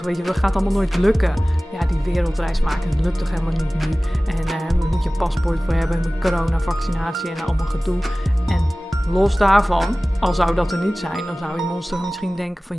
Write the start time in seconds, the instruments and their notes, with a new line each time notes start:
Already playing: string section F#3 D#4 F4 A#4
0.04 synth bell F6, closed hi-hat
0.15 closed hi-hat
0.26 clap
0.37 808-style bass D#1, kick, closed hi-hat
0.48 synth bell D#6, closed hi-hat
0.59 closed hi-hat
0.70 open hi-hat
0.93 synth bell D#6, clap, closed hi-hat
1.04 closed hi-hat
1.15 808-style bass A#1, kick, closed hi-hat
1.26 closed hi-hat
1.37 808-style bass D#2, synth bell A#5, kick, closed hi-hat
1.48 closed hi-hat
1.59 closed hi-hat
1.82 808-style bass D#1, synth bell F6, kick, closed hi-hat
1.92 closed hi-hat
2.15 808-style bass D#1, kick, closed hi-hat
2.26 synth bell F#6, closed hi-hat
2.37 closed hi-hat
2.48 closed hi-hat
2.59 808-style bass F1
2.70 synth bell F6, clap, closed hi-hat
2.76 808-style bass D#1
2.82 closed hi-hat
2.92 808-style bass D#1, kick, closed hi-hat
3.04 closed hi-hat
3.15 synth bell D#6, closed hi-hat
3.26 closed hi-hat
3.37 closed hi-hat
3.59 synth bell F6, closed hi-hat
3.70 closed hi-hat
3.82 clap
3.93 808-style bass D#1, kick, closed hi-hat
4.04 synth bell D#6, closed hi-hat
4.15 808-style bass D#1, kick, closed hi-hat
4.26 closed hi-hat, open hi-hat
4.32 closed hi-hat
4.37 808-style bass D1, closed hi-hat
4.43 closed hi-hat
4.48 synth bell A#5, clap, closed hi-hat
4.60 closed hi-hat
4.70 808-style bass D#1, kick, closed hi-hat
4.81 synth bell B5, closed hi-hat
4.93 808-style bass D#1, synth bell A#5, kick, closed hi-hat
5.04 closed hi-hat
5.15 closed hi-hat
5.26 closed hi-hat
5.37 808-style bass D#1, string section F4 A#4, synth bell F6, kick, closed hi-hat
5.48 closed hi-hat
5.70 808-style bass D#1, kick, closed hi-hat
5.82 synth bell F#6, closed hi-hat
5.93 closed hi-hat
6.04 closed hi-hat
6.26 synth bell F6, clap, closed hi-hat
6.38 closed hi-hat
6.48 808-style bass D#1, kick, closed hi-hat
6.60 closed hi-hat
6.71 808-style bass D1, synth bell D#6, closed hi-hat
6.81 closed hi-hat
6.93 closed hi-hat
7.15 synth bell F6, closed hi-hat
7.26 closed hi-hat
7.37 clap
7.48 808-style bass D#1, kick, closed hi-hat
7.59 synth bell D#6, closed hi-hat
7.70 closed hi-hat
7.81 open hi-hat
8.04 synth bell D#6, clap, closed hi-hat
8.15 closed hi-hat
8.26 808-style bass A#1, kick, closed hi-hat
8.37 closed hi-hat
8.48 808-style bass D#2, synth bell A#5, kick, closed hi-hat
8.59 closed hi-hat
8.70 closed hi-hat
8.93 808-style bass D#1, string section F#3 D#4 A#4, synth bell F6, kick, closed hi-hat
9.04 closed hi-hat
9.26 808-style bass D#1, kick, closed hi-hat
9.37 synth bell F#6, closed hi-hat
9.48 closed hi-hat
9.59 closed hi-hat
9.70 808-style bass F1
9.81 synth bell F6, clap, closed hi-hat
9.87 808-style bass D#1
9.93 closed hi-hat
10.04 808-style bass D#1, kick, closed hi-hat
10.15 closed hi-hat
10.26 synth bell D#6, closed hi-hat
10.37 closed hi-hat
10.48 closed hi-hat
10.71 synth bell F6
11.15 synth bell D#6
11.59 synth bell A#5
11.92 synth bell B5
12.04 synth bell A#5